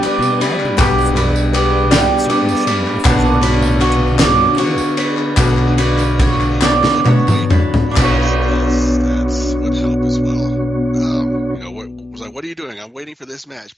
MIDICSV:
0, 0, Header, 1, 6, 480
1, 0, Start_track
1, 0, Key_signature, 2, "minor"
1, 0, Tempo, 753769
1, 501, Time_signature, 6, 3, 24, 8
1, 2421, Tempo, 782269
1, 3381, Tempo, 823045
1, 3861, Tempo, 862069
1, 4341, Tempo, 911854
1, 4821, Tempo, 938967
1, 7707, End_track
2, 0, Start_track
2, 0, Title_t, "Mandolin"
2, 0, Program_c, 0, 25
2, 0, Note_on_c, 0, 71, 83
2, 0, Note_on_c, 0, 79, 105
2, 29, Note_on_c, 0, 74, 80
2, 257, Note_off_c, 0, 71, 0
2, 265, Note_on_c, 0, 71, 86
2, 504, Note_on_c, 0, 67, 99
2, 737, Note_off_c, 0, 71, 0
2, 741, Note_off_c, 0, 79, 0
2, 745, Note_on_c, 0, 71, 79
2, 976, Note_off_c, 0, 74, 0
2, 984, Note_on_c, 0, 74, 74
2, 1221, Note_on_c, 0, 79, 98
2, 1454, Note_off_c, 0, 74, 0
2, 1462, Note_off_c, 0, 67, 0
2, 1462, Note_on_c, 0, 74, 92
2, 1695, Note_off_c, 0, 71, 0
2, 1703, Note_on_c, 0, 71, 77
2, 1940, Note_off_c, 0, 74, 0
2, 1940, Note_off_c, 0, 79, 0
2, 1941, Note_off_c, 0, 71, 0
2, 1942, Note_on_c, 0, 62, 106
2, 2181, Note_on_c, 0, 71, 91
2, 2427, Note_on_c, 0, 73, 82
2, 2660, Note_off_c, 0, 73, 0
2, 2662, Note_on_c, 0, 74, 101
2, 2895, Note_off_c, 0, 74, 0
2, 2897, Note_off_c, 0, 62, 0
2, 2897, Note_on_c, 0, 73, 85
2, 3133, Note_off_c, 0, 71, 0
2, 3141, Note_on_c, 0, 71, 91
2, 3385, Note_on_c, 0, 62, 90
2, 3615, Note_off_c, 0, 71, 0
2, 3622, Note_on_c, 0, 71, 82
2, 3859, Note_off_c, 0, 73, 0
2, 3866, Note_on_c, 0, 73, 86
2, 4100, Note_off_c, 0, 73, 0
2, 4103, Note_on_c, 0, 74, 102
2, 4343, Note_off_c, 0, 62, 0
2, 4345, Note_off_c, 0, 74, 0
2, 4347, Note_on_c, 0, 73, 91
2, 4578, Note_off_c, 0, 71, 0
2, 4585, Note_on_c, 0, 71, 84
2, 4794, Note_on_c, 0, 62, 80
2, 4820, Note_off_c, 0, 71, 0
2, 4824, Note_off_c, 0, 73, 0
2, 4826, Note_on_c, 0, 71, 76
2, 4855, Note_on_c, 0, 73, 90
2, 6996, Note_off_c, 0, 62, 0
2, 7012, Note_off_c, 0, 71, 0
2, 7026, Note_off_c, 0, 73, 0
2, 7707, End_track
3, 0, Start_track
3, 0, Title_t, "Steel-string acoustic guitar"
3, 0, Program_c, 1, 25
3, 16, Note_on_c, 1, 59, 69
3, 20, Note_on_c, 1, 62, 72
3, 23, Note_on_c, 1, 67, 77
3, 29, Note_on_c, 1, 74, 71
3, 249, Note_off_c, 1, 74, 0
3, 257, Note_off_c, 1, 67, 0
3, 257, Note_on_c, 1, 74, 58
3, 258, Note_off_c, 1, 59, 0
3, 260, Note_off_c, 1, 62, 0
3, 265, Note_on_c, 1, 67, 54
3, 272, Note_on_c, 1, 62, 47
3, 488, Note_off_c, 1, 62, 0
3, 489, Note_off_c, 1, 67, 0
3, 489, Note_on_c, 1, 47, 95
3, 492, Note_off_c, 1, 74, 0
3, 493, Note_on_c, 1, 59, 100
3, 495, Note_on_c, 1, 62, 100
3, 496, Note_on_c, 1, 67, 102
3, 499, Note_on_c, 1, 74, 115
3, 728, Note_off_c, 1, 74, 0
3, 735, Note_off_c, 1, 47, 0
3, 735, Note_on_c, 1, 74, 58
3, 736, Note_off_c, 1, 59, 0
3, 737, Note_off_c, 1, 67, 0
3, 738, Note_off_c, 1, 62, 0
3, 744, Note_on_c, 1, 67, 54
3, 748, Note_on_c, 1, 62, 49
3, 972, Note_off_c, 1, 62, 0
3, 976, Note_on_c, 1, 59, 75
3, 978, Note_off_c, 1, 67, 0
3, 978, Note_off_c, 1, 74, 0
3, 980, Note_on_c, 1, 62, 74
3, 986, Note_on_c, 1, 67, 69
3, 989, Note_on_c, 1, 74, 81
3, 1207, Note_off_c, 1, 74, 0
3, 1209, Note_off_c, 1, 67, 0
3, 1211, Note_off_c, 1, 62, 0
3, 1215, Note_on_c, 1, 74, 85
3, 1216, Note_off_c, 1, 59, 0
3, 1216, Note_on_c, 1, 67, 80
3, 1219, Note_on_c, 1, 62, 87
3, 1224, Note_on_c, 1, 59, 72
3, 1226, Note_on_c, 1, 47, 80
3, 1450, Note_off_c, 1, 59, 0
3, 1455, Note_off_c, 1, 62, 0
3, 1457, Note_off_c, 1, 74, 0
3, 1457, Note_on_c, 1, 59, 66
3, 1458, Note_off_c, 1, 67, 0
3, 1463, Note_off_c, 1, 47, 0
3, 1463, Note_on_c, 1, 62, 72
3, 1467, Note_on_c, 1, 67, 78
3, 1468, Note_on_c, 1, 74, 76
3, 1688, Note_off_c, 1, 74, 0
3, 1695, Note_on_c, 1, 74, 56
3, 1696, Note_off_c, 1, 67, 0
3, 1698, Note_off_c, 1, 59, 0
3, 1701, Note_off_c, 1, 62, 0
3, 1703, Note_on_c, 1, 67, 55
3, 1710, Note_on_c, 1, 62, 53
3, 1937, Note_off_c, 1, 74, 0
3, 1938, Note_off_c, 1, 62, 0
3, 1940, Note_on_c, 1, 47, 87
3, 1941, Note_off_c, 1, 67, 0
3, 1945, Note_on_c, 1, 59, 106
3, 1945, Note_on_c, 1, 62, 109
3, 1948, Note_on_c, 1, 66, 106
3, 1951, Note_on_c, 1, 73, 103
3, 2170, Note_off_c, 1, 73, 0
3, 2177, Note_off_c, 1, 66, 0
3, 2177, Note_on_c, 1, 73, 63
3, 2180, Note_off_c, 1, 47, 0
3, 2183, Note_off_c, 1, 59, 0
3, 2183, Note_off_c, 1, 62, 0
3, 2185, Note_on_c, 1, 66, 55
3, 2190, Note_on_c, 1, 62, 51
3, 2416, Note_off_c, 1, 62, 0
3, 2420, Note_off_c, 1, 66, 0
3, 2421, Note_off_c, 1, 73, 0
3, 2421, Note_on_c, 1, 59, 75
3, 2424, Note_on_c, 1, 62, 81
3, 2427, Note_on_c, 1, 66, 80
3, 2435, Note_on_c, 1, 73, 78
3, 2650, Note_off_c, 1, 73, 0
3, 2651, Note_off_c, 1, 66, 0
3, 2656, Note_off_c, 1, 62, 0
3, 2657, Note_off_c, 1, 59, 0
3, 2657, Note_on_c, 1, 73, 98
3, 2659, Note_on_c, 1, 66, 88
3, 2663, Note_on_c, 1, 59, 69
3, 2663, Note_on_c, 1, 62, 88
3, 2667, Note_on_c, 1, 47, 78
3, 2886, Note_off_c, 1, 59, 0
3, 2892, Note_off_c, 1, 62, 0
3, 2894, Note_on_c, 1, 59, 68
3, 2895, Note_off_c, 1, 73, 0
3, 2896, Note_off_c, 1, 66, 0
3, 2900, Note_off_c, 1, 47, 0
3, 2900, Note_on_c, 1, 62, 65
3, 2904, Note_on_c, 1, 66, 79
3, 2908, Note_on_c, 1, 73, 80
3, 3132, Note_off_c, 1, 73, 0
3, 3136, Note_off_c, 1, 59, 0
3, 3137, Note_off_c, 1, 66, 0
3, 3139, Note_off_c, 1, 62, 0
3, 3140, Note_on_c, 1, 73, 61
3, 3145, Note_on_c, 1, 66, 52
3, 3150, Note_on_c, 1, 62, 44
3, 3382, Note_off_c, 1, 62, 0
3, 3383, Note_off_c, 1, 73, 0
3, 3385, Note_on_c, 1, 47, 98
3, 3386, Note_off_c, 1, 66, 0
3, 3386, Note_on_c, 1, 59, 88
3, 3389, Note_on_c, 1, 62, 91
3, 3392, Note_on_c, 1, 66, 103
3, 3392, Note_on_c, 1, 73, 105
3, 3614, Note_off_c, 1, 73, 0
3, 3620, Note_off_c, 1, 66, 0
3, 3621, Note_off_c, 1, 47, 0
3, 3621, Note_on_c, 1, 73, 57
3, 3622, Note_off_c, 1, 59, 0
3, 3623, Note_off_c, 1, 62, 0
3, 3627, Note_on_c, 1, 66, 57
3, 3632, Note_on_c, 1, 62, 50
3, 3859, Note_off_c, 1, 62, 0
3, 3863, Note_off_c, 1, 66, 0
3, 3863, Note_off_c, 1, 73, 0
3, 3863, Note_on_c, 1, 59, 72
3, 3866, Note_on_c, 1, 62, 72
3, 3870, Note_on_c, 1, 66, 82
3, 3874, Note_on_c, 1, 73, 75
3, 4095, Note_off_c, 1, 73, 0
3, 4097, Note_off_c, 1, 66, 0
3, 4099, Note_off_c, 1, 59, 0
3, 4099, Note_off_c, 1, 62, 0
3, 4102, Note_on_c, 1, 73, 79
3, 4104, Note_on_c, 1, 66, 74
3, 4105, Note_on_c, 1, 62, 81
3, 4108, Note_on_c, 1, 59, 77
3, 4109, Note_on_c, 1, 47, 68
3, 4330, Note_off_c, 1, 59, 0
3, 4336, Note_off_c, 1, 62, 0
3, 4336, Note_on_c, 1, 59, 71
3, 4337, Note_off_c, 1, 66, 0
3, 4343, Note_off_c, 1, 73, 0
3, 4343, Note_on_c, 1, 62, 64
3, 4344, Note_on_c, 1, 66, 73
3, 4347, Note_off_c, 1, 47, 0
3, 4349, Note_on_c, 1, 73, 68
3, 4569, Note_off_c, 1, 73, 0
3, 4574, Note_off_c, 1, 66, 0
3, 4575, Note_on_c, 1, 73, 61
3, 4576, Note_off_c, 1, 59, 0
3, 4579, Note_off_c, 1, 62, 0
3, 4580, Note_on_c, 1, 66, 57
3, 4586, Note_on_c, 1, 62, 48
3, 4808, Note_on_c, 1, 47, 82
3, 4821, Note_off_c, 1, 73, 0
3, 4823, Note_off_c, 1, 66, 0
3, 4824, Note_on_c, 1, 59, 94
3, 4826, Note_off_c, 1, 62, 0
3, 4834, Note_on_c, 1, 62, 100
3, 4847, Note_on_c, 1, 66, 95
3, 4856, Note_on_c, 1, 73, 91
3, 7023, Note_off_c, 1, 47, 0
3, 7031, Note_off_c, 1, 59, 0
3, 7036, Note_off_c, 1, 62, 0
3, 7043, Note_off_c, 1, 66, 0
3, 7047, Note_off_c, 1, 73, 0
3, 7707, End_track
4, 0, Start_track
4, 0, Title_t, "Tonewheel organ"
4, 0, Program_c, 2, 16
4, 0, Note_on_c, 2, 55, 62
4, 0, Note_on_c, 2, 59, 63
4, 0, Note_on_c, 2, 62, 80
4, 473, Note_off_c, 2, 62, 0
4, 500, Note_on_c, 2, 62, 77
4, 1914, Note_off_c, 2, 55, 0
4, 1943, Note_on_c, 2, 50, 72
4, 3358, Note_off_c, 2, 59, 0
4, 3387, Note_on_c, 2, 57, 65
4, 4801, Note_off_c, 2, 62, 0
4, 4803, Note_off_c, 2, 50, 0
4, 4811, Note_off_c, 2, 57, 0
4, 4822, Note_on_c, 2, 62, 64
4, 4823, Note_on_c, 2, 73, 77
4, 4824, Note_on_c, 2, 66, 60
4, 4825, Note_on_c, 2, 47, 69
4, 4825, Note_on_c, 2, 59, 64
4, 6652, Note_off_c, 2, 62, 0
4, 6652, Note_off_c, 2, 73, 0
4, 6653, Note_off_c, 2, 47, 0
4, 6653, Note_off_c, 2, 59, 0
4, 6653, Note_off_c, 2, 66, 0
4, 7707, End_track
5, 0, Start_track
5, 0, Title_t, "Upright bass"
5, 0, Program_c, 3, 32
5, 502, Note_on_c, 3, 35, 104
5, 1308, Note_off_c, 3, 35, 0
5, 1942, Note_on_c, 3, 35, 110
5, 2748, Note_off_c, 3, 35, 0
5, 3383, Note_on_c, 3, 35, 104
5, 4194, Note_off_c, 3, 35, 0
5, 4824, Note_on_c, 3, 35, 94
5, 7010, Note_off_c, 3, 35, 0
5, 7707, End_track
6, 0, Start_track
6, 0, Title_t, "Drums"
6, 19, Note_on_c, 9, 51, 58
6, 82, Note_off_c, 9, 51, 0
6, 143, Note_on_c, 9, 54, 83
6, 206, Note_off_c, 9, 54, 0
6, 262, Note_on_c, 9, 51, 68
6, 326, Note_off_c, 9, 51, 0
6, 379, Note_on_c, 9, 39, 32
6, 443, Note_off_c, 9, 39, 0
6, 500, Note_on_c, 9, 39, 114
6, 501, Note_on_c, 9, 51, 90
6, 501, Note_on_c, 9, 54, 98
6, 502, Note_on_c, 9, 36, 119
6, 563, Note_off_c, 9, 39, 0
6, 565, Note_off_c, 9, 51, 0
6, 565, Note_off_c, 9, 54, 0
6, 566, Note_off_c, 9, 36, 0
6, 627, Note_on_c, 9, 54, 34
6, 690, Note_off_c, 9, 54, 0
6, 741, Note_on_c, 9, 39, 34
6, 743, Note_on_c, 9, 51, 62
6, 805, Note_off_c, 9, 39, 0
6, 807, Note_off_c, 9, 51, 0
6, 864, Note_on_c, 9, 54, 83
6, 928, Note_off_c, 9, 54, 0
6, 981, Note_on_c, 9, 39, 34
6, 983, Note_on_c, 9, 51, 72
6, 1045, Note_off_c, 9, 39, 0
6, 1047, Note_off_c, 9, 51, 0
6, 1221, Note_on_c, 9, 39, 97
6, 1224, Note_on_c, 9, 38, 119
6, 1224, Note_on_c, 9, 51, 84
6, 1225, Note_on_c, 9, 54, 119
6, 1285, Note_off_c, 9, 39, 0
6, 1287, Note_off_c, 9, 38, 0
6, 1287, Note_off_c, 9, 51, 0
6, 1289, Note_off_c, 9, 54, 0
6, 1463, Note_on_c, 9, 51, 66
6, 1526, Note_off_c, 9, 51, 0
6, 1583, Note_on_c, 9, 54, 87
6, 1647, Note_off_c, 9, 54, 0
6, 1701, Note_on_c, 9, 51, 66
6, 1764, Note_off_c, 9, 51, 0
6, 1826, Note_on_c, 9, 39, 39
6, 1889, Note_off_c, 9, 39, 0
6, 1938, Note_on_c, 9, 39, 117
6, 1942, Note_on_c, 9, 54, 111
6, 1943, Note_on_c, 9, 36, 125
6, 1943, Note_on_c, 9, 51, 95
6, 2002, Note_off_c, 9, 39, 0
6, 2006, Note_off_c, 9, 54, 0
6, 2007, Note_off_c, 9, 36, 0
6, 2007, Note_off_c, 9, 51, 0
6, 2064, Note_on_c, 9, 54, 39
6, 2128, Note_off_c, 9, 54, 0
6, 2179, Note_on_c, 9, 39, 37
6, 2182, Note_on_c, 9, 51, 75
6, 2243, Note_off_c, 9, 39, 0
6, 2246, Note_off_c, 9, 51, 0
6, 2307, Note_on_c, 9, 54, 91
6, 2371, Note_off_c, 9, 54, 0
6, 2423, Note_on_c, 9, 39, 36
6, 2426, Note_on_c, 9, 51, 71
6, 2484, Note_off_c, 9, 39, 0
6, 2487, Note_off_c, 9, 51, 0
6, 2657, Note_on_c, 9, 39, 107
6, 2661, Note_on_c, 9, 38, 127
6, 2661, Note_on_c, 9, 51, 98
6, 2663, Note_on_c, 9, 54, 113
6, 2718, Note_off_c, 9, 39, 0
6, 2723, Note_off_c, 9, 38, 0
6, 2723, Note_off_c, 9, 51, 0
6, 2724, Note_off_c, 9, 54, 0
6, 2899, Note_on_c, 9, 51, 69
6, 2960, Note_off_c, 9, 51, 0
6, 3020, Note_on_c, 9, 54, 83
6, 3081, Note_off_c, 9, 54, 0
6, 3139, Note_on_c, 9, 51, 66
6, 3200, Note_off_c, 9, 51, 0
6, 3260, Note_on_c, 9, 39, 34
6, 3321, Note_off_c, 9, 39, 0
6, 3381, Note_on_c, 9, 39, 102
6, 3384, Note_on_c, 9, 36, 112
6, 3385, Note_on_c, 9, 51, 89
6, 3385, Note_on_c, 9, 54, 103
6, 3440, Note_off_c, 9, 39, 0
6, 3443, Note_off_c, 9, 36, 0
6, 3443, Note_off_c, 9, 51, 0
6, 3443, Note_off_c, 9, 54, 0
6, 3499, Note_on_c, 9, 39, 32
6, 3557, Note_off_c, 9, 39, 0
6, 3622, Note_on_c, 9, 51, 70
6, 3681, Note_off_c, 9, 51, 0
6, 3739, Note_on_c, 9, 39, 34
6, 3744, Note_on_c, 9, 54, 77
6, 3797, Note_off_c, 9, 39, 0
6, 3802, Note_off_c, 9, 54, 0
6, 3864, Note_on_c, 9, 36, 88
6, 3864, Note_on_c, 9, 51, 75
6, 3920, Note_off_c, 9, 36, 0
6, 3920, Note_off_c, 9, 51, 0
6, 3981, Note_on_c, 9, 39, 33
6, 3986, Note_on_c, 9, 54, 32
6, 4037, Note_off_c, 9, 39, 0
6, 4042, Note_off_c, 9, 54, 0
6, 4096, Note_on_c, 9, 39, 110
6, 4102, Note_on_c, 9, 38, 68
6, 4102, Note_on_c, 9, 54, 106
6, 4152, Note_off_c, 9, 39, 0
6, 4157, Note_off_c, 9, 54, 0
6, 4158, Note_off_c, 9, 38, 0
6, 4219, Note_on_c, 9, 39, 33
6, 4222, Note_on_c, 9, 38, 71
6, 4274, Note_off_c, 9, 39, 0
6, 4277, Note_off_c, 9, 38, 0
6, 4341, Note_on_c, 9, 39, 33
6, 4343, Note_on_c, 9, 48, 86
6, 4394, Note_off_c, 9, 39, 0
6, 4396, Note_off_c, 9, 48, 0
6, 4460, Note_on_c, 9, 39, 30
6, 4461, Note_on_c, 9, 47, 77
6, 4462, Note_on_c, 9, 54, 88
6, 4512, Note_off_c, 9, 39, 0
6, 4513, Note_off_c, 9, 47, 0
6, 4515, Note_off_c, 9, 54, 0
6, 4580, Note_on_c, 9, 45, 98
6, 4582, Note_on_c, 9, 54, 32
6, 4632, Note_off_c, 9, 45, 0
6, 4635, Note_off_c, 9, 54, 0
6, 4702, Note_on_c, 9, 43, 93
6, 4755, Note_off_c, 9, 43, 0
6, 4820, Note_on_c, 9, 39, 89
6, 4824, Note_on_c, 9, 36, 105
6, 4824, Note_on_c, 9, 49, 88
6, 4825, Note_on_c, 9, 54, 75
6, 4871, Note_off_c, 9, 39, 0
6, 4875, Note_off_c, 9, 36, 0
6, 4875, Note_off_c, 9, 49, 0
6, 4876, Note_off_c, 9, 54, 0
6, 7707, End_track
0, 0, End_of_file